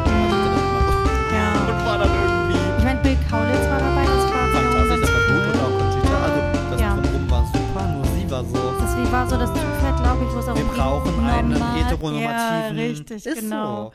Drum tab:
RD |xxxxxxxx|xxxxxxxx|xxxxxxxx|xxxxxxxx|
HH |--------|--------|--------|--------|
SD |o-o-o-oo|o-o-o-oo|o-o-o-oo|o-o-o-oo|
BD |o--oo---|o--oo---|o--oo---|o--ooo--|

RD |--------|--------|
HH |xxxxxxxx|xxxxxxxx|
SD |o-o-o-oo|o-o-o-oo|
BD |o--ooo-o|o--ooo-o|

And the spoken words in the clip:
Also ich dann immer so. Mhm. Ja. Und war dann irgendwie ich meine, Bill Kaulitz war dabei, das war wiederum fantastisch. Das war cool. gut. Und auch Conchita. Also das Ja. Drumherum war super. Nur sie war so. Das wie war so das Zugpferd, glaube ich, wo es darum Wir ging. brauchen einen normal- heteronormativen- Ja, richtig, Ist genau.